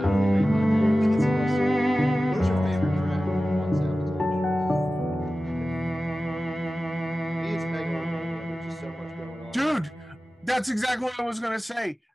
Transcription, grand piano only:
0.04 G2
0.40 D3
0.79 G3
1.18 D3
1.58 G3
1.98 D3
2.40 F#2
2.83 D3
3.27 F#3
3.72 D3
4.20 F#3 A5
4.44 F#5
4.70 D3 D5
4.98 E2
5.46 B2

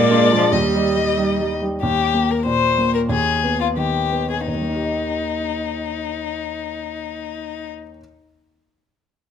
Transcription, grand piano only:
Already playing: A#2
0.10 G#3 D4 F4
0.31 G#3 D4 F4
0.52 D#2
0.74 G3 D#4 G4
0.96 G3 D#4 G4
1.17 G3 D#4 G4
1.40 G3 D#4 G4
1.61 G3 D#4 G4
1.83 D#2
2.14 A#3
2.46 A#2
2.78 A#3
3.09 D#2
3.44 B3
3.77 D#3
4.12 B3
4.48 D#2
4.54 D#3
4.62 A#3
4.69 D#4
4.75 G4
4.82 D#5

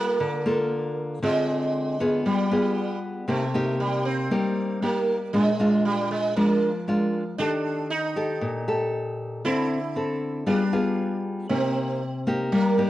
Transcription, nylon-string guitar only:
Already playing: G3 A#3 F4 A4
0.20 D3
0.46 A#3 F4 A4
1.23 D3 C4 F4 G#4
2.00 B3 F4 G#4
2.26 G3
2.51 B3 F4 G#4
3.28 C3 A#3 D#4 G4
3.54 A#3 D#4 G4
4.31 G3 A#3 D#4 G4
4.82 A#3 D#4 G4
5.33 A#2 G#3 D4 F4
5.60 G#3 D4 F4
6.37 F3 G#3 D4 F4
6.88 G#3 D4 F4
7.39 D#3 D4 G4 A4
8.16 G4 A4
8.41 A#2
8.68 G4 A4
9.44 D3 C4 A4
9.96 C4 A4
10.47 G3 B3 F4 G#4
10.73 B3 F4 G#4
11.50 C3 A#3 D#4 G4
12.27 A#3 D#4 G4
12.52 G3
12.78 A#3 D#4 G4

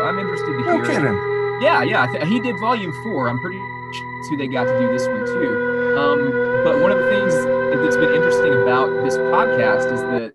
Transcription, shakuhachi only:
0.07 G#4
4.54 C5
5.18 B4 C5
6.45 B4
6.56 C5
7.72 C5
7.76 B4
8.99 C5

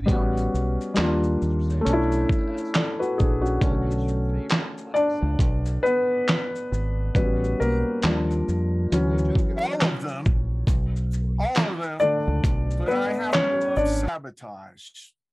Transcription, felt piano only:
0.06 G3 B3 C#4
0.12 F#4
0.94 G3 A#3
0.98 D4 F4
1.81 A3
1.85 C#4
1.89 D4 E4
2.75 A4 D5
2.99 F#4 B4
3.18 D4 G#4
3.42 C#4 F#4
3.61 D3 A3 C#4
4.94 D4 D5
5.83 B3 B4
7.16 G3 B3 C#4 F#4 B4
7.60 A#3 A#4
8.04 F3 G3 D4
8.92 E3 F#3 C#4
12.00 D3 A3 D4 D5
12.88 B3 B4
13.33 C#4 C#5
13.77 D4 D5

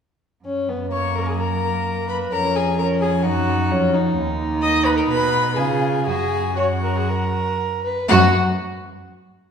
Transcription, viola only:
0.92 C#5
1.17 A#4
1.29 G#4
1.40 A#4
2.09 B4
2.32 A#4
2.56 G#4
2.79 A#4
3.02 G#4
3.24 F#4
4.63 D#5
4.85 B4
4.97 A#4
5.09 B4
5.56 G#4
6.06 G#4
6.57 F#4
8.09 F#4

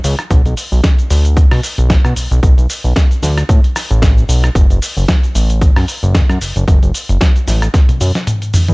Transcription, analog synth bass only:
0.04 C#2
0.31 B1
0.46 B1
0.72 B1
1.11 D2
1.52 B2
1.78 B1
2.05 B2
2.17 B1
2.31 B1
2.43 B1
2.58 B1
2.84 B1
3.23 D2
3.49 A2
3.91 A1
4.29 B1
4.55 F#1
4.70 F#1
4.97 F#1
5.35 A1
5.77 F#2
6.03 F#1
6.30 F#2
6.41 F#1
6.56 F#1
6.68 F#1
6.83 F#1
7.09 F#1
7.48 A1
8.01 F#2
8.54 E2
8.69 E2

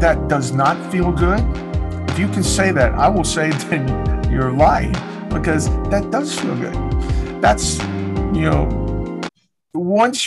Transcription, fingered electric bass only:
0.13 C#2
1.02 C#2
1.38 C#2
1.73 F2
2.27 G#2
2.81 F1
3.88 F1
4.59 F1
4.77 C2
5.31 F1
5.49 F2
5.67 muted fingered electric bass stroke
5.85 G1
6.74 G1
7.09 G1
7.63 D#2
7.81 G2
8.34 D#2
8.52 G#1

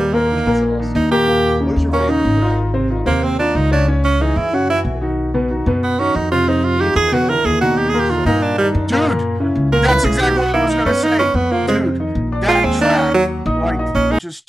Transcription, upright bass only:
Already playing: D#2
0.46 A#1
0.95 D#2
1.76 D#2
2.25 G#1
3.06 D#2
3.55 C#2
4.36 F#2
4.85 B1
5.66 F#2
6.15 F2
6.95 E2
7.45 D#2
8.25 G2
8.75 F#2
9.55 C#2
10.04 B1
10.85 F#2
11.34 F2
12.15 A#1
12.64 D#2
13.46 A#1
13.95 A#1

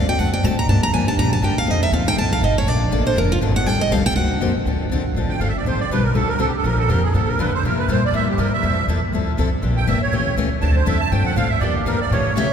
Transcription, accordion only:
5.29 G5
5.39 F5
5.48 E5
5.57 D5
5.67 C5
5.80 D5
5.91 B4
6.04 A#4
6.15 A4
6.29 A#4
6.40 A4
6.48 G4
6.57 A4
6.66 A#4
6.79 A4
6.89 A#4
7.03 G#4
7.15 A4
7.28 A#4
7.39 B4
7.54 C5
7.65 A#4
7.78 B4
7.91 C5
8.05 D5
8.15 E5
8.29 G4
8.39 A#4
8.53 E5
9.77 G5
9.87 E5
10.02 C#5
10.62 A5
10.76 C5
10.87 E5
11.00 A5
11.11 G5
11.25 F#5
11.37 F5
11.49 E5
11.60 D5
11.74 G4
11.86 A#4
12.01 D5
12.11 C#5

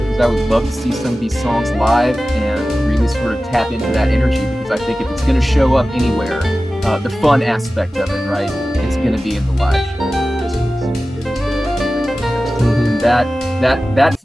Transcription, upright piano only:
0.91 A3 D4 G4 B4
1.46 A3 D4 G4 A#4
2.56 A3 D4 G4 A#4
3.80 G3 C4 F4 A4
6.00 F3 A#3 D#4 G4
6.41 D4 G4 A4 A#4
8.48 F#3 B3 E4 G#4
8.75 G3 C4 F4 A4
9.99 G3 C4 F4 A4
10.81 G3 C4 F4 A4
11.77 G3 C4 F4 A4
12.45 D4 G4 A4 A#4
13.68 F#3 C4 E4 G#4

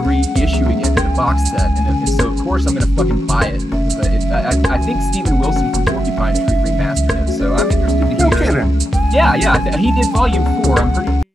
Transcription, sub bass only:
0.05 C#2
0.36 C#2
0.84 C#2
1.27 C#2
1.58 C#2
2.06 G#1
2.50 C#2
2.80 F#1
3.28 F#1
3.72 F#1
4.03 F#1
4.51 C#2
4.95 F#1
5.26 F#1
5.73 F#1
6.17 F#1
6.48 F#1
6.96 C#2
7.40 F#1
7.71 C#2
8.19 C#2
8.63 C#2
8.93 C#2
9.41 G#1
9.85 C#2
10.15 C#2
10.63 C#2
11.07 C#2

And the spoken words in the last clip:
reissuing it as a box set, and and so of course I'm gonna fucking buy it because I- it, I I think Steven Wilson from Porcupine Tree remastered it, so I'm interested to No hear. it. kidding. Yeah, yeah. Th- he did volume four. I'm pretty